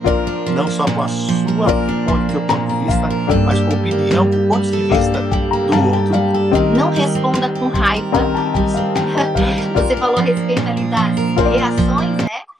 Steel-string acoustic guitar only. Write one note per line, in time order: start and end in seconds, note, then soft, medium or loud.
0.00 0.45 F3 medium
0.00 0.66 A#3 medium
0.00 0.27 D4 medium
0.07 0.86 A#2 medium
0.07 1.48 A#4 medium
0.27 1.07 D4 medium
0.46 1.27 F3 medium
0.67 2.28 A#3 medium
0.87 1.67 A#2 medium
1.08 1.88 D4 medium
1.28 2.07 F3 medium
1.48 1.69 A#4 medium
1.69 2.49 A#2 medium
1.69 3.10 A#4 medium
1.89 2.69 D4 medium
2.08 2.89 F3 medium
2.29 3.91 A#3 medium
2.50 3.30 A#2 medium
2.69 3.51 D4 medium
2.91 3.38 F3 medium
3.10 3.31 A#4 medium
3.31 4.10 G2 medium
3.31 4.72 A4 medium
3.51 4.32 G4 medium
3.71 4.52 G3 medium
3.91 5.53 A#3 medium
4.11 4.92 G2 medium
4.32 5.13 G4 medium
4.53 5.33 G3 medium
4.73 4.92 A4 medium
4.94 5.72 G2 medium
4.94 6.33 A4 medium
5.14 5.93 G4 medium
5.33 6.13 G3 medium
5.53 7.15 A#3 medium
5.73 6.62 G2 medium
5.93 6.75 G4 medium
6.14 6.96 G3 medium
6.34 6.54 A4 medium
6.55 7.34 D#3 medium
6.55 7.96 A#4 medium
6.75 7.54 G4 medium
6.96 7.74 G3 medium
7.15 8.76 C4 medium
7.35 8.13 D#3 medium
7.55 8.36 G4 medium
7.75 8.55 G3 medium
7.96 8.15 A#4 medium
8.14 8.95 D#3 medium
8.14 9.57 A#4 medium
8.37 9.16 G4 medium
8.56 9.36 G3 medium
8.77 9.86 C4 medium
8.97 9.85 D#3 medium
9.17 9.86 G4 medium
9.37 9.85 G3 medium
9.58 9.77 A#4 medium
9.77 10.56 A#2 medium
9.77 11.16 A#4 medium
9.97 10.77 D4 medium
10.17 10.96 F3 medium
10.37 11.98 A#3 medium
10.57 11.37 A#2 medium
10.77 11.58 D4 medium
10.97 11.76 F3 medium
11.17 11.38 A#4 medium
11.38 12.19 A#2 medium
11.38 12.28 A#4 medium
11.58 12.28 D4 medium
11.77 12.28 F3 medium
11.98 12.28 A#3 medium
12.20 12.28 A#2 medium